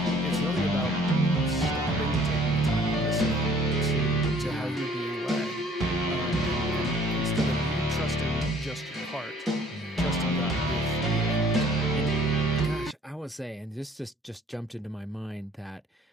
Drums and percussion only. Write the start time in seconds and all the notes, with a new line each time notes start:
0.06 snare
0.32 snare
0.56 high tom
0.82 high tom
1.08 mid tom
1.35 mid tom
1.61 floor tom
1.87 floor tom
2.14 kick, crash
2.66 kick, crash
3.19 snare, crash
3.71 crash
4.23 kick, crash
4.77 crash
5.28 snare, crash
5.81 kick, crash
6.33 kick, crash
6.85 crash
7.37 snare, crash
7.89 crash
8.41 kick, crash
8.94 snare, crash
9.46 snare, crash
9.98 kick, crash
10.50 kick, crash
11.02 crash
11.54 snare, crash
12.06 crash
12.59 kick, crash